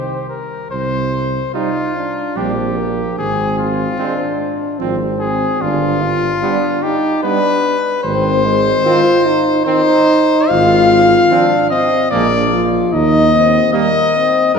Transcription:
Already playing: C2 D#3 C4 G4 C5
0.30 A#4
0.71 C2 C5
1.54 G3 D#4 F4
1.95 D4
2.36 A#1 G3 C4 D4 G4
2.77 A#3
3.18 G#1 C4 G#4
3.59 F4
3.99 G#3 C4 D4
4.79 G#1 F3 C4
5.20 G#4
5.61 G1 D4 F4
6.02 F4
6.42 G3 B3 D4
6.83 D#4 G4
7.23 G3 B3 D4 B4
8.04 G#1 C4 C5
8.45 G#3
8.84 D#3 C4 F4
9.26 D#4
9.65 D#3 C4 D#4 C5
10.48 G#1 F4 F5
11.30 F3 C4 D4
11.70 C4 D#5
12.11 A#1 G#3 A#3 D4 D5
12.53 F4
12.92 D#2 D#4 D#5
13.34 C4
13.72 G3 A#3 D#5
14.16 C4
14.54 F2 G#3 D4 A#4

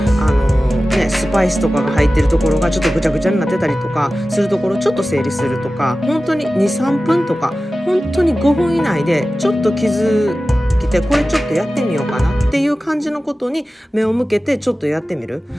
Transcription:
Already playing: B2 D#3 G#3 B3 G#4 B4 D#5
0.07 G#1 D#3 B4, kick, open hi-hat
0.28 F#1 C#3 F#3 F#4 A4 B4 C#5, kick, closed hi-hat
0.49 F#1 F#3, kick, closed hi-hat
0.70 A3 C#5, closed hi-hat
0.91 C#2 A2 F#3 C#4 D#5, clap, closed hi-hat
1.13 C#5, clap, closed hi-hat
1.34 C#4 D#5, closed hi-hat
1.56 A3 C#5, closed hi-hat
1.77 F#3 B4, closed hi-hat
1.88 cross-stick
1.98 F#1 C#3 B4, kick, closed hi-hat
2.19 F#1 F#3, kick, closed hi-hat
2.30 closed hi-hat
2.40 A3 C#5, closed hi-hat
2.46 closed hi-hat
2.51 closed hi-hat
2.57 closed hi-hat
2.62 C#4 D#5, closed hi-hat
2.83 C#5, clap, closed hi-hat
3.04 C#4 D#5, closed hi-hat
3.26 A3 C#5
3.47 F#3 B4
3.68 B2 B4
3.90 D#3
4.11 G#3 C#5
4.32 B3 D#5
4.53 B4
4.75 B3 D#5
4.96 G#3 C#5
5.17 D#3 B4
5.39 B2 B4
5.60 D#3
5.81 G#3 C#5
6.02 B3 D#5
6.23 B4
6.45 B3 D#5
6.66 G#3 C#5
6.87 D#3 B4
7.09 C#3 B4
7.30 E3
7.51 G#3 C#5
7.72 B3 D#5
7.93 C#4
8.15 B3 D#5
8.36 G#3 C#5
8.57 E3 B4
8.79 C#3 B4
9.00 E3
9.21 G#3 C#5
9.42 B3 D#5
9.64 C#4
9.85 B3 D#5
10.06 G#3 C#5
10.28 E3 B4
10.49 G#1 B2 G#3 G#4 B4 D#5, kick, closed hi-hat
10.70 G#1 D#3, kick, closed hi-hat
10.91 G#3 C#5, closed hi-hat
11.13 B1 G#2 D#3 B3 D#5, clap, closed hi-hat
11.34 B4, clap, closed hi-hat
11.55 B3 D#5, closed hi-hat
11.77 G#3 C#5, closed hi-hat
11.98 D#3 B4, closed hi-hat
12.09 cross-stick
12.19 G#1 B2 B4, kick, closed hi-hat
12.40 G#1 D#3, kick, closed hi-hat

